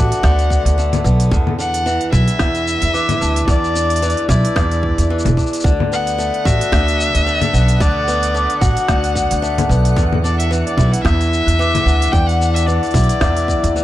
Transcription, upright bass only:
0.23 0.61 D2 loud
0.65 1.01 D2 medium
1.04 1.28 B1 medium
1.31 1.97 E2 loud
2.12 2.25 B1 loud
2.40 2.78 E2 medium
2.82 3.18 E2 medium
3.21 3.44 D2 medium
3.47 4.13 E2 loud
4.29 4.41 B1 loud
4.56 4.94 E2 medium
4.98 5.24 E2 medium
5.25 5.35 E1 loud
5.64 6.29 D2 medium
6.46 6.58 A1 loud
6.72 7.10 D2 loud
7.14 7.50 D2 medium
7.53 7.76 B1 medium
7.80 8.45 D2 medium
8.61 8.74 A1 medium
8.88 9.27 D2 loud
9.31 9.67 D2 medium
9.69 9.92 B1 medium
9.96 10.61 E2 loud
10.77 10.90 B1 loud
11.05 11.43 E2 loud
11.47 11.83 E2 medium
11.86 12.09 D2 medium
12.13 12.78 E2 loud
12.94 13.06 B1 loud
13.21 13.59 E2 loud
13.63 13.76 E2 medium
13.76 13.83 D2 medium

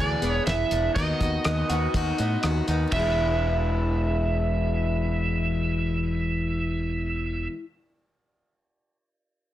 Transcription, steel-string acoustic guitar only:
0.00 0.23 E2 medium
0.00 0.23 B2 medium
0.00 0.23 E3 medium
0.00 0.23 B3 medium
0.00 0.22 D4 medium
0.00 0.21 G#4 medium
0.22 0.45 E3 soft
0.22 0.46 B3 soft
0.22 0.46 D4 soft
0.22 0.47 G#4 medium
0.46 0.71 E3 medium
0.46 0.71 B3 soft
0.46 0.72 D4 medium
0.46 0.71 G#4 medium
0.72 0.97 E3 soft
0.72 0.97 B3 soft
0.72 0.97 D4 soft
0.72 0.96 G#4 soft
0.98 1.21 D#3 medium
0.98 1.21 B3 medium
0.98 1.22 D#4 medium
0.98 1.20 F#4 medium
1.22 1.46 B3 soft
1.22 1.46 D#4 soft
1.22 1.46 F#4 soft
1.46 1.70 D#3 soft
1.46 1.71 B3 medium
1.46 1.71 D#4 medium
1.46 1.69 F#4 medium
1.70 1.94 B3 soft
1.70 1.94 D#4 soft
1.70 1.94 F#4 medium
1.95 2.19 D#3 medium
1.95 2.19 B3 medium
1.95 2.19 D#4 medium
1.95 2.19 F#4 medium
2.20 2.43 B3 soft
2.20 2.44 D#4 soft
2.20 2.44 F#4 medium
2.43 2.68 D#3 medium
2.43 2.68 B3 medium
2.43 2.68 D#4 medium
2.43 2.66 F#4 medium
2.67 2.94 B3 soft
2.67 2.93 D#4 medium
2.67 2.92 F#4 soft
2.88 7.46 E2 medium
2.92 7.50 B2 medium
2.92 7.54 E3 medium
3.00 7.58 G#3 medium
3.00 7.60 D4 medium
3.06 7.64 E4 medium

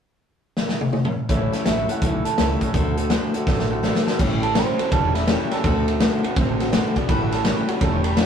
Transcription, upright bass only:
1.30 1.46 A1 medium
1.53 muted upright bass stroke medium
1.66 1.86 A1 medium
1.90 muted upright bass stroke medium
2.02 2.22 B1 medium
2.26 muted upright bass stroke medium
2.38 2.58 C#2 medium
2.74 3.16 D2 medium
3.34 muted upright bass stroke medium
3.47 3.89 A1 medium
4.07 muted upright bass stroke medium
4.20 4.61 A1 medium
4.79 muted upright bass stroke medium
4.92 5.33 E1 medium
5.52 muted upright bass stroke medium
5.64 6.06 D2 medium
6.24 muted upright bass stroke medium
6.37 6.78 A1 medium
7.09 7.51 A1 medium
7.69 muted upright bass stroke medium
7.81 8.23 E1 medium

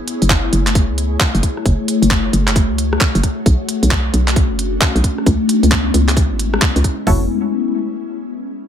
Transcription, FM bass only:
0.22 0.49 F#1 medium
0.53 0.91 F#1 medium
0.89 1.17 C#2 medium
1.35 1.41 F#1 medium
1.66 1.76 F#1 loud
2.02 2.29 F#1 medium
2.33 2.71 F#1 medium
2.70 2.97 C#2 medium
3.15 3.21 F#1 medium
3.46 3.56 B1 loud
3.83 4.10 B1 medium
4.14 4.52 B1 medium
4.50 4.78 F#1 medium
4.95 5.02 B1 medium
5.26 5.37 C#2 loud
5.63 5.90 C#2 medium
5.94 6.32 C#2 medium
6.31 6.58 G#1 medium
6.76 6.82 C#2 medium
7.07 7.28 F#1 medium

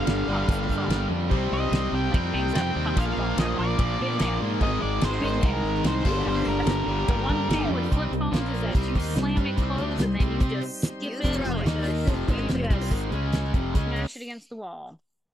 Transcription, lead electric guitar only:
0.00 1.07 F5 medium
1.53 1.91 D#5 loud
1.95 2.55 G5 loud
2.57 2.98 G5 loud
2.99 3.39 F5 loud
3.40 3.58 D#5 loud
3.59 4.37 D5 medium
4.63 4.81 D#5 loud
4.82 5.03 D5 medium
5.04 5.24 C5 medium
5.26 5.45 C5 medium
5.46 5.87 A#4 medium
5.87 6.24 C5 loud
6.29 6.48 C5 loud
6.49 7.68 A#4 medium

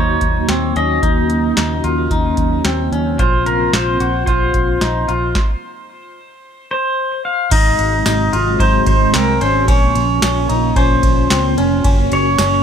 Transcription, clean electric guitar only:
0.00 0.48 D#4 medium
0.49 0.76 C4 medium
0.76 1.03 C#4 medium
1.03 1.56 D#4 medium
1.57 1.84 D#4 medium
1.84 2.11 F4 medium
2.11 2.65 D#4 medium
2.65 2.92 C4 medium
2.92 3.19 C#4 medium
3.19 3.72 F4 medium
3.73 4.00 F4 medium
4.00 4.27 F#4 medium
4.28 4.82 F4 medium
4.81 5.09 D#4 medium
5.08 5.36 F4 medium
7.52 8.05 D#4 loud
8.06 8.33 D#4 medium
8.33 8.60 F4 medium
8.60 9.14 D#4 medium
9.14 9.41 C4 medium
9.41 9.67 C#4 medium
9.68 10.21 C#4 loud
10.22 10.49 C#4 medium
10.49 10.76 D#4 medium
10.76 11.30 C#4 medium
11.30 11.57 C4 medium
11.58 11.83 C#4 medium
11.85 12.38 C#4 loud
12.39 12.63 C#4 medium

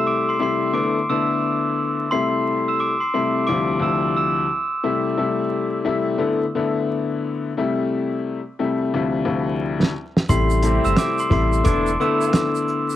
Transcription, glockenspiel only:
0.07 0.26 D6 medium
0.07 0.26 D7 medium
0.29 0.40 C6 medium
0.29 0.41 C7 medium
0.42 0.72 C6 medium
0.42 0.73 C7 medium
0.74 1.05 D6 medium
0.74 1.05 D7 medium
1.10 1.40 E6 medium
1.10 1.40 E7 medium
2.11 2.63 C6 loud
2.11 2.64 C7 medium
2.68 2.79 E6 medium
2.68 2.79 E7 medium
2.80 2.99 D6 medium
2.80 2.99 D7 medium
3.00 3.12 C6 medium
3.00 3.12 C7 medium
3.14 3.45 C6 medium
3.14 3.45 C7 medium
3.47 3.78 D6 loud
3.47 3.78 D7 medium
3.82 4.13 E6 medium
3.82 4.13 E7 medium
4.17 4.47 E6 medium
4.17 4.47 E7 medium
10.29 10.82 C6 loud
10.29 10.82 C7 medium
10.85 10.96 E6 medium
10.85 10.97 E7 medium
10.98 11.17 D6 medium
10.98 11.18 D7 medium
11.20 11.31 C6 medium
11.20 11.31 C7 medium
11.33 11.63 C6 loud
11.33 11.63 C7 medium
11.65 11.96 D6 medium
11.65 11.96 D7 medium
12.01 12.31 E6 medium
12.01 12.32 E7 medium

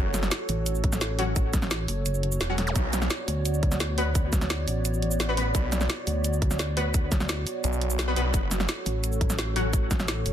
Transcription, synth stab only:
1.19 1.23 F#3 loud
1.19 1.23 C#4 medium
1.19 1.23 F#4 loud
2.49 2.54 F#3 loud
2.49 2.54 C#4 medium
2.49 2.54 F#4 loud
3.98 4.02 B3 loud
3.98 4.02 F#4 medium
3.98 4.02 B4 loud
5.29 5.33 B3 loud
5.29 5.33 F#4 medium
5.29 5.33 B4 loud
5.37 5.42 B3 loud
5.37 5.42 F#4 medium
5.37 5.42 B4 loud
6.77 6.81 B3 loud
6.77 6.81 F#4 medium
6.77 6.81 B4 loud
8.08 8.12 B3 medium
8.08 8.12 F#4 medium
8.08 8.12 B4 loud
8.16 8.21 B3 loud
8.16 8.21 F#4 medium
8.16 8.21 B4 loud
9.56 9.60 F#3 loud
9.56 9.60 C#4 medium
9.56 9.60 F#4 loud

